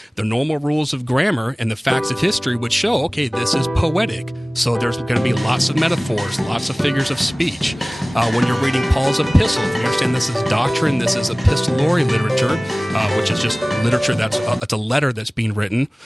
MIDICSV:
0, 0, Header, 1, 5, 480
1, 0, Start_track
1, 0, Key_signature, 1, "major"
1, 0, Tempo, 407609
1, 2230, Time_signature, 4, 2, 24, 8
1, 17193, End_track
2, 0, Start_track
2, 0, Title_t, "Koto"
2, 0, Program_c, 0, 107
2, 10165, Note_on_c, 0, 67, 73
2, 10236, Note_off_c, 0, 67, 0
2, 10284, Note_on_c, 0, 67, 73
2, 10677, Note_on_c, 0, 71, 81
2, 10906, Note_off_c, 0, 71, 0
2, 10910, Note_on_c, 0, 71, 75
2, 11261, Note_on_c, 0, 69, 70
2, 11603, Note_off_c, 0, 67, 0
2, 11608, Note_on_c, 0, 67, 67
2, 13002, Note_off_c, 0, 71, 0
2, 13502, Note_off_c, 0, 69, 0
2, 14010, Note_off_c, 0, 67, 0
2, 14241, Note_on_c, 0, 74, 91
2, 14585, Note_on_c, 0, 71, 84
2, 14708, Note_on_c, 0, 69, 80
2, 15057, Note_on_c, 0, 67, 65
2, 15404, Note_off_c, 0, 69, 0
2, 15409, Note_on_c, 0, 69, 74
2, 15888, Note_on_c, 0, 72, 78
2, 15959, Note_off_c, 0, 71, 0
2, 16126, Note_off_c, 0, 74, 0
2, 16152, Note_on_c, 0, 74, 68
2, 17193, Note_off_c, 0, 67, 0
2, 17193, Note_off_c, 0, 69, 0
2, 17193, Note_off_c, 0, 72, 0
2, 17193, Note_off_c, 0, 74, 0
2, 17193, End_track
3, 0, Start_track
3, 0, Title_t, "Ukulele"
3, 0, Program_c, 1, 24
3, 2244, Note_on_c, 1, 67, 60
3, 2249, Note_on_c, 1, 62, 52
3, 2254, Note_on_c, 1, 71, 69
3, 3886, Note_off_c, 1, 62, 0
3, 3888, Note_off_c, 1, 67, 0
3, 3891, Note_off_c, 1, 71, 0
3, 3918, Note_on_c, 1, 67, 39
3, 3925, Note_on_c, 1, 71, 46
3, 3926, Note_on_c, 1, 62, 42
3, 4151, Note_off_c, 1, 71, 0
3, 4154, Note_off_c, 1, 67, 0
3, 4156, Note_off_c, 1, 62, 0
3, 4159, Note_on_c, 1, 64, 57
3, 4166, Note_on_c, 1, 67, 56
3, 4168, Note_on_c, 1, 71, 63
3, 5569, Note_off_c, 1, 64, 0
3, 5572, Note_off_c, 1, 71, 0
3, 5573, Note_off_c, 1, 67, 0
3, 5592, Note_on_c, 1, 67, 40
3, 5603, Note_on_c, 1, 64, 35
3, 5604, Note_on_c, 1, 71, 47
3, 6055, Note_off_c, 1, 64, 0
3, 6056, Note_off_c, 1, 67, 0
3, 6066, Note_on_c, 1, 67, 58
3, 6072, Note_on_c, 1, 64, 60
3, 6078, Note_off_c, 1, 71, 0
3, 6083, Note_on_c, 1, 72, 56
3, 7484, Note_off_c, 1, 64, 0
3, 7484, Note_off_c, 1, 67, 0
3, 7486, Note_off_c, 1, 72, 0
3, 7517, Note_on_c, 1, 67, 42
3, 7526, Note_on_c, 1, 69, 50
3, 7528, Note_on_c, 1, 64, 32
3, 7995, Note_off_c, 1, 69, 0
3, 7998, Note_off_c, 1, 67, 0
3, 7999, Note_off_c, 1, 64, 0
3, 8001, Note_on_c, 1, 66, 63
3, 8008, Note_on_c, 1, 69, 59
3, 8013, Note_on_c, 1, 74, 66
3, 9880, Note_off_c, 1, 66, 0
3, 9884, Note_off_c, 1, 69, 0
3, 9884, Note_off_c, 1, 74, 0
3, 9913, Note_on_c, 1, 62, 74
3, 9919, Note_on_c, 1, 67, 64
3, 9924, Note_on_c, 1, 71, 74
3, 10131, Note_off_c, 1, 62, 0
3, 10135, Note_off_c, 1, 67, 0
3, 10135, Note_off_c, 1, 71, 0
3, 10283, Note_on_c, 1, 67, 67
3, 10290, Note_on_c, 1, 62, 55
3, 10291, Note_on_c, 1, 71, 66
3, 10497, Note_off_c, 1, 62, 0
3, 10497, Note_off_c, 1, 67, 0
3, 10500, Note_off_c, 1, 71, 0
3, 10642, Note_on_c, 1, 62, 64
3, 10650, Note_on_c, 1, 67, 57
3, 10652, Note_on_c, 1, 71, 63
3, 10928, Note_off_c, 1, 62, 0
3, 10930, Note_off_c, 1, 71, 0
3, 10932, Note_off_c, 1, 67, 0
3, 11123, Note_on_c, 1, 62, 63
3, 11127, Note_on_c, 1, 67, 51
3, 11133, Note_on_c, 1, 71, 58
3, 11408, Note_off_c, 1, 62, 0
3, 11410, Note_off_c, 1, 67, 0
3, 11410, Note_off_c, 1, 71, 0
3, 11586, Note_on_c, 1, 71, 65
3, 11588, Note_on_c, 1, 62, 54
3, 11599, Note_on_c, 1, 67, 47
3, 11736, Note_off_c, 1, 62, 0
3, 11737, Note_off_c, 1, 67, 0
3, 11738, Note_off_c, 1, 71, 0
3, 11829, Note_on_c, 1, 67, 53
3, 11834, Note_on_c, 1, 64, 54
3, 11836, Note_on_c, 1, 71, 67
3, 12049, Note_off_c, 1, 64, 0
3, 12049, Note_off_c, 1, 67, 0
3, 12052, Note_off_c, 1, 71, 0
3, 12183, Note_on_c, 1, 67, 62
3, 12190, Note_on_c, 1, 74, 83
3, 12192, Note_on_c, 1, 64, 65
3, 12406, Note_off_c, 1, 67, 0
3, 12408, Note_off_c, 1, 64, 0
3, 12409, Note_off_c, 1, 74, 0
3, 12539, Note_on_c, 1, 71, 86
3, 12546, Note_on_c, 1, 64, 75
3, 12554, Note_on_c, 1, 67, 59
3, 12837, Note_off_c, 1, 71, 0
3, 12838, Note_off_c, 1, 64, 0
3, 12839, Note_off_c, 1, 67, 0
3, 13023, Note_on_c, 1, 74, 70
3, 13032, Note_on_c, 1, 64, 61
3, 13041, Note_on_c, 1, 67, 66
3, 13319, Note_off_c, 1, 74, 0
3, 13321, Note_off_c, 1, 64, 0
3, 13322, Note_off_c, 1, 67, 0
3, 13511, Note_on_c, 1, 71, 82
3, 13516, Note_on_c, 1, 64, 69
3, 13523, Note_on_c, 1, 67, 47
3, 13659, Note_off_c, 1, 64, 0
3, 13660, Note_off_c, 1, 71, 0
3, 13661, Note_off_c, 1, 67, 0
3, 13750, Note_on_c, 1, 67, 67
3, 13757, Note_on_c, 1, 72, 80
3, 13758, Note_on_c, 1, 64, 70
3, 13969, Note_off_c, 1, 67, 0
3, 13970, Note_off_c, 1, 64, 0
3, 13972, Note_off_c, 1, 72, 0
3, 14110, Note_on_c, 1, 64, 59
3, 14116, Note_on_c, 1, 69, 58
3, 14119, Note_on_c, 1, 67, 62
3, 14329, Note_off_c, 1, 64, 0
3, 14330, Note_off_c, 1, 69, 0
3, 14333, Note_off_c, 1, 67, 0
3, 14480, Note_on_c, 1, 72, 69
3, 14489, Note_on_c, 1, 64, 60
3, 14491, Note_on_c, 1, 67, 52
3, 14767, Note_off_c, 1, 67, 0
3, 14767, Note_off_c, 1, 72, 0
3, 14768, Note_off_c, 1, 64, 0
3, 14954, Note_on_c, 1, 67, 54
3, 14958, Note_on_c, 1, 64, 53
3, 14960, Note_on_c, 1, 69, 59
3, 15241, Note_off_c, 1, 64, 0
3, 15242, Note_off_c, 1, 67, 0
3, 15245, Note_off_c, 1, 69, 0
3, 15428, Note_on_c, 1, 67, 51
3, 15435, Note_on_c, 1, 72, 62
3, 15437, Note_on_c, 1, 64, 50
3, 15577, Note_off_c, 1, 64, 0
3, 15577, Note_off_c, 1, 67, 0
3, 15579, Note_off_c, 1, 72, 0
3, 15663, Note_on_c, 1, 66, 61
3, 15672, Note_on_c, 1, 69, 60
3, 15678, Note_on_c, 1, 74, 53
3, 15884, Note_off_c, 1, 66, 0
3, 15889, Note_off_c, 1, 69, 0
3, 15890, Note_off_c, 1, 74, 0
3, 16027, Note_on_c, 1, 66, 62
3, 16032, Note_on_c, 1, 69, 51
3, 16035, Note_on_c, 1, 74, 71
3, 16246, Note_off_c, 1, 69, 0
3, 16247, Note_off_c, 1, 66, 0
3, 16250, Note_off_c, 1, 74, 0
3, 16396, Note_on_c, 1, 74, 73
3, 16402, Note_on_c, 1, 69, 61
3, 16406, Note_on_c, 1, 66, 56
3, 16682, Note_off_c, 1, 66, 0
3, 16683, Note_off_c, 1, 69, 0
3, 16684, Note_off_c, 1, 74, 0
3, 16874, Note_on_c, 1, 74, 71
3, 16879, Note_on_c, 1, 69, 54
3, 16884, Note_on_c, 1, 66, 60
3, 17162, Note_off_c, 1, 66, 0
3, 17162, Note_off_c, 1, 69, 0
3, 17163, Note_off_c, 1, 74, 0
3, 17193, End_track
4, 0, Start_track
4, 0, Title_t, "Upright bass"
4, 0, Program_c, 2, 32
4, 2236, Note_on_c, 2, 31, 66
4, 4117, Note_off_c, 2, 31, 0
4, 4157, Note_on_c, 2, 28, 64
4, 6038, Note_off_c, 2, 28, 0
4, 6083, Note_on_c, 2, 36, 65
4, 7962, Note_off_c, 2, 36, 0
4, 8002, Note_on_c, 2, 38, 75
4, 9880, Note_off_c, 2, 38, 0
4, 9927, Note_on_c, 2, 31, 80
4, 10834, Note_off_c, 2, 31, 0
4, 10880, Note_on_c, 2, 38, 77
4, 11790, Note_off_c, 2, 38, 0
4, 11833, Note_on_c, 2, 28, 75
4, 12747, Note_off_c, 2, 28, 0
4, 12797, Note_on_c, 2, 35, 79
4, 13708, Note_off_c, 2, 35, 0
4, 13755, Note_on_c, 2, 36, 84
4, 14667, Note_off_c, 2, 36, 0
4, 14718, Note_on_c, 2, 43, 80
4, 15628, Note_off_c, 2, 43, 0
4, 15669, Note_on_c, 2, 38, 88
4, 16583, Note_off_c, 2, 38, 0
4, 16631, Note_on_c, 2, 33, 79
4, 17083, Note_off_c, 2, 33, 0
4, 17112, Note_on_c, 2, 35, 72
4, 17193, Note_off_c, 2, 35, 0
4, 17193, End_track
5, 0, Start_track
5, 0, Title_t, "Drums"
5, 6078, Note_on_c, 9, 42, 48
5, 6079, Note_on_c, 9, 36, 92
5, 6195, Note_off_c, 9, 42, 0
5, 6197, Note_off_c, 9, 36, 0
5, 6320, Note_on_c, 9, 37, 71
5, 6320, Note_on_c, 9, 42, 72
5, 6438, Note_off_c, 9, 37, 0
5, 6438, Note_off_c, 9, 42, 0
5, 6444, Note_on_c, 9, 42, 53
5, 6554, Note_off_c, 9, 42, 0
5, 6554, Note_on_c, 9, 42, 52
5, 6560, Note_on_c, 9, 36, 75
5, 6671, Note_off_c, 9, 42, 0
5, 6677, Note_off_c, 9, 36, 0
5, 6799, Note_on_c, 9, 37, 64
5, 6799, Note_on_c, 9, 42, 73
5, 6917, Note_off_c, 9, 37, 0
5, 6917, Note_off_c, 9, 42, 0
5, 6925, Note_on_c, 9, 42, 58
5, 7039, Note_off_c, 9, 42, 0
5, 7039, Note_on_c, 9, 42, 54
5, 7041, Note_on_c, 9, 36, 83
5, 7157, Note_off_c, 9, 42, 0
5, 7158, Note_off_c, 9, 36, 0
5, 7275, Note_on_c, 9, 37, 70
5, 7275, Note_on_c, 9, 42, 68
5, 7392, Note_off_c, 9, 37, 0
5, 7392, Note_off_c, 9, 42, 0
5, 7399, Note_on_c, 9, 42, 49
5, 7514, Note_off_c, 9, 42, 0
5, 7514, Note_on_c, 9, 42, 46
5, 7520, Note_on_c, 9, 36, 74
5, 7632, Note_off_c, 9, 42, 0
5, 7638, Note_off_c, 9, 36, 0
5, 7755, Note_on_c, 9, 42, 68
5, 7873, Note_off_c, 9, 42, 0
5, 7877, Note_on_c, 9, 42, 52
5, 7995, Note_off_c, 9, 42, 0
5, 7996, Note_on_c, 9, 42, 56
5, 8000, Note_on_c, 9, 36, 97
5, 8114, Note_off_c, 9, 42, 0
5, 8118, Note_off_c, 9, 36, 0
5, 8238, Note_on_c, 9, 37, 71
5, 8238, Note_on_c, 9, 42, 73
5, 8356, Note_off_c, 9, 37, 0
5, 8356, Note_off_c, 9, 42, 0
5, 8366, Note_on_c, 9, 42, 50
5, 8481, Note_off_c, 9, 42, 0
5, 8481, Note_on_c, 9, 42, 57
5, 8482, Note_on_c, 9, 36, 76
5, 8599, Note_off_c, 9, 42, 0
5, 8600, Note_off_c, 9, 36, 0
5, 8718, Note_on_c, 9, 42, 70
5, 8836, Note_off_c, 9, 42, 0
5, 8841, Note_on_c, 9, 42, 57
5, 8959, Note_off_c, 9, 42, 0
5, 8960, Note_on_c, 9, 36, 79
5, 8961, Note_on_c, 9, 42, 51
5, 9078, Note_off_c, 9, 36, 0
5, 9078, Note_off_c, 9, 42, 0
5, 9197, Note_on_c, 9, 37, 74
5, 9197, Note_on_c, 9, 42, 66
5, 9315, Note_off_c, 9, 37, 0
5, 9315, Note_off_c, 9, 42, 0
5, 9324, Note_on_c, 9, 42, 51
5, 9441, Note_on_c, 9, 36, 66
5, 9442, Note_off_c, 9, 42, 0
5, 9444, Note_on_c, 9, 42, 50
5, 9558, Note_off_c, 9, 36, 0
5, 9561, Note_off_c, 9, 42, 0
5, 9678, Note_on_c, 9, 37, 67
5, 9678, Note_on_c, 9, 42, 64
5, 9796, Note_off_c, 9, 37, 0
5, 9796, Note_off_c, 9, 42, 0
5, 9805, Note_on_c, 9, 37, 54
5, 9805, Note_on_c, 9, 42, 45
5, 9920, Note_on_c, 9, 36, 94
5, 9922, Note_on_c, 9, 49, 82
5, 9923, Note_off_c, 9, 37, 0
5, 9923, Note_off_c, 9, 42, 0
5, 10038, Note_off_c, 9, 36, 0
5, 10040, Note_off_c, 9, 49, 0
5, 10044, Note_on_c, 9, 37, 63
5, 10161, Note_on_c, 9, 42, 65
5, 10162, Note_off_c, 9, 37, 0
5, 10278, Note_off_c, 9, 42, 0
5, 10287, Note_on_c, 9, 42, 53
5, 10399, Note_on_c, 9, 36, 67
5, 10403, Note_off_c, 9, 42, 0
5, 10403, Note_on_c, 9, 37, 70
5, 10403, Note_on_c, 9, 42, 57
5, 10517, Note_off_c, 9, 36, 0
5, 10521, Note_off_c, 9, 37, 0
5, 10521, Note_off_c, 9, 42, 0
5, 10638, Note_on_c, 9, 42, 71
5, 10756, Note_off_c, 9, 42, 0
5, 10763, Note_on_c, 9, 42, 59
5, 10878, Note_on_c, 9, 36, 85
5, 10880, Note_off_c, 9, 42, 0
5, 10880, Note_on_c, 9, 42, 45
5, 10995, Note_off_c, 9, 36, 0
5, 10998, Note_off_c, 9, 42, 0
5, 11124, Note_on_c, 9, 37, 68
5, 11124, Note_on_c, 9, 42, 69
5, 11241, Note_off_c, 9, 37, 0
5, 11241, Note_off_c, 9, 42, 0
5, 11245, Note_on_c, 9, 42, 49
5, 11357, Note_on_c, 9, 36, 70
5, 11358, Note_off_c, 9, 42, 0
5, 11358, Note_on_c, 9, 42, 54
5, 11475, Note_off_c, 9, 36, 0
5, 11476, Note_off_c, 9, 42, 0
5, 11483, Note_on_c, 9, 37, 77
5, 11601, Note_off_c, 9, 37, 0
5, 11603, Note_on_c, 9, 42, 73
5, 11721, Note_off_c, 9, 42, 0
5, 11722, Note_on_c, 9, 42, 59
5, 11834, Note_on_c, 9, 36, 91
5, 11835, Note_off_c, 9, 42, 0
5, 11835, Note_on_c, 9, 42, 54
5, 11952, Note_off_c, 9, 36, 0
5, 11953, Note_off_c, 9, 42, 0
5, 11959, Note_on_c, 9, 37, 70
5, 12074, Note_on_c, 9, 42, 72
5, 12077, Note_off_c, 9, 37, 0
5, 12192, Note_off_c, 9, 42, 0
5, 12198, Note_on_c, 9, 42, 48
5, 12315, Note_on_c, 9, 36, 73
5, 12316, Note_off_c, 9, 42, 0
5, 12322, Note_on_c, 9, 37, 70
5, 12322, Note_on_c, 9, 42, 57
5, 12433, Note_off_c, 9, 36, 0
5, 12439, Note_off_c, 9, 37, 0
5, 12439, Note_off_c, 9, 42, 0
5, 12563, Note_on_c, 9, 42, 67
5, 12680, Note_off_c, 9, 42, 0
5, 12683, Note_on_c, 9, 42, 53
5, 12796, Note_on_c, 9, 36, 80
5, 12800, Note_off_c, 9, 42, 0
5, 12800, Note_on_c, 9, 42, 45
5, 12913, Note_off_c, 9, 36, 0
5, 12918, Note_off_c, 9, 42, 0
5, 13038, Note_on_c, 9, 37, 72
5, 13038, Note_on_c, 9, 42, 64
5, 13156, Note_off_c, 9, 37, 0
5, 13156, Note_off_c, 9, 42, 0
5, 13161, Note_on_c, 9, 42, 46
5, 13276, Note_on_c, 9, 36, 73
5, 13279, Note_off_c, 9, 42, 0
5, 13284, Note_on_c, 9, 42, 47
5, 13394, Note_off_c, 9, 36, 0
5, 13402, Note_off_c, 9, 42, 0
5, 13406, Note_on_c, 9, 37, 78
5, 13519, Note_on_c, 9, 42, 64
5, 13524, Note_off_c, 9, 37, 0
5, 13637, Note_off_c, 9, 42, 0
5, 13642, Note_on_c, 9, 42, 52
5, 13749, Note_off_c, 9, 42, 0
5, 13749, Note_on_c, 9, 42, 49
5, 13753, Note_on_c, 9, 36, 97
5, 13867, Note_off_c, 9, 42, 0
5, 13871, Note_off_c, 9, 36, 0
5, 13879, Note_on_c, 9, 37, 76
5, 13997, Note_off_c, 9, 37, 0
5, 13998, Note_on_c, 9, 42, 71
5, 14116, Note_off_c, 9, 42, 0
5, 14122, Note_on_c, 9, 42, 52
5, 14235, Note_on_c, 9, 36, 79
5, 14237, Note_off_c, 9, 42, 0
5, 14237, Note_on_c, 9, 37, 69
5, 14237, Note_on_c, 9, 42, 55
5, 14352, Note_off_c, 9, 36, 0
5, 14355, Note_off_c, 9, 37, 0
5, 14355, Note_off_c, 9, 42, 0
5, 14478, Note_on_c, 9, 42, 69
5, 14596, Note_off_c, 9, 42, 0
5, 14602, Note_on_c, 9, 42, 58
5, 14714, Note_on_c, 9, 36, 85
5, 14717, Note_off_c, 9, 42, 0
5, 14717, Note_on_c, 9, 42, 44
5, 14832, Note_off_c, 9, 36, 0
5, 14835, Note_off_c, 9, 42, 0
5, 14951, Note_on_c, 9, 37, 72
5, 14951, Note_on_c, 9, 42, 71
5, 15069, Note_off_c, 9, 37, 0
5, 15069, Note_off_c, 9, 42, 0
5, 15078, Note_on_c, 9, 42, 53
5, 15192, Note_off_c, 9, 42, 0
5, 15192, Note_on_c, 9, 36, 72
5, 15192, Note_on_c, 9, 42, 53
5, 15310, Note_off_c, 9, 36, 0
5, 15310, Note_off_c, 9, 42, 0
5, 15315, Note_on_c, 9, 37, 68
5, 15433, Note_off_c, 9, 37, 0
5, 15433, Note_on_c, 9, 42, 65
5, 15551, Note_off_c, 9, 42, 0
5, 15557, Note_on_c, 9, 42, 55
5, 15664, Note_off_c, 9, 42, 0
5, 15664, Note_on_c, 9, 42, 57
5, 15670, Note_on_c, 9, 36, 101
5, 15781, Note_off_c, 9, 42, 0
5, 15785, Note_on_c, 9, 37, 63
5, 15787, Note_off_c, 9, 36, 0
5, 15903, Note_off_c, 9, 37, 0
5, 15905, Note_on_c, 9, 42, 72
5, 16023, Note_off_c, 9, 42, 0
5, 16028, Note_on_c, 9, 42, 56
5, 16141, Note_off_c, 9, 42, 0
5, 16141, Note_on_c, 9, 37, 73
5, 16141, Note_on_c, 9, 42, 56
5, 16147, Note_on_c, 9, 36, 76
5, 16258, Note_off_c, 9, 37, 0
5, 16258, Note_off_c, 9, 42, 0
5, 16265, Note_off_c, 9, 36, 0
5, 16382, Note_on_c, 9, 42, 66
5, 16500, Note_off_c, 9, 42, 0
5, 16511, Note_on_c, 9, 42, 58
5, 16629, Note_off_c, 9, 42, 0
5, 16629, Note_on_c, 9, 42, 51
5, 16630, Note_on_c, 9, 36, 84
5, 16747, Note_off_c, 9, 42, 0
5, 16748, Note_off_c, 9, 36, 0
5, 16865, Note_on_c, 9, 37, 70
5, 16865, Note_on_c, 9, 42, 69
5, 16983, Note_off_c, 9, 37, 0
5, 16983, Note_off_c, 9, 42, 0
5, 16986, Note_on_c, 9, 42, 55
5, 17104, Note_off_c, 9, 42, 0
5, 17105, Note_on_c, 9, 42, 50
5, 17109, Note_on_c, 9, 36, 69
5, 17193, Note_off_c, 9, 36, 0
5, 17193, Note_off_c, 9, 42, 0
5, 17193, End_track
0, 0, End_of_file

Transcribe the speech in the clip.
the normal rules of grammar and the facts of history would show, okay, this is poetic. So there's going to be lots of metaphors, lots of figures of speech. Uh, when you're reading Paul's epistles, we understand this is doctrine. This is epistolary literature, uh, which is just literature that's uh, it's a letter that's being written,